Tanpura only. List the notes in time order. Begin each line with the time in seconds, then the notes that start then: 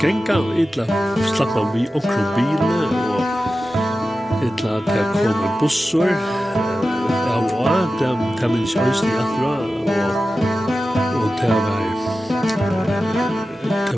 Already playing: E2 B2 E3
0.26 E3
0.86 E2
1.48 B2
2.08 E3
2.69 E3
3.28 E2
3.89 B2
4.48 E3
5.08 E3
5.70 E2
6.30 B2
6.88 E3
7.46 E3
7.65 B2
8.24 E3
8.83 E3
9.43 E2
10.02 B2
10.60 E3
11.18 E3
11.77 E2
12.34 B2
12.91 E3
13.48 E3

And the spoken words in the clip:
genka, og ytla slapp man vi omkron bile, og etla at det kom en bussor, uh, ja, og det, det minns i øyne i atra, og, og det var, det